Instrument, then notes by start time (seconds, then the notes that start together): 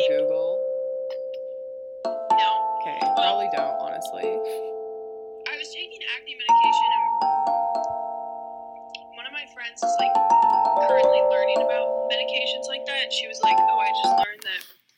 kalimba
Already playing: C5
2.05 E5
2.30 A5
3.01 G5
3.17 F5
3.57 E5
4.23 A4
6.49 A#5
6.64 A5
7.22 G5
7.47 F5
7.75 E5
9.82 F5
9.99 G5
10.15 A5
10.30 A#5
10.42 A5
10.50 G5 A5
10.65 E5
10.77 D5
10.89 C5
11.04 D5
11.56 E5
13.43 A5
13.51 G5
13.58 A5
14.04 G5
14.11 F5
14.18 G5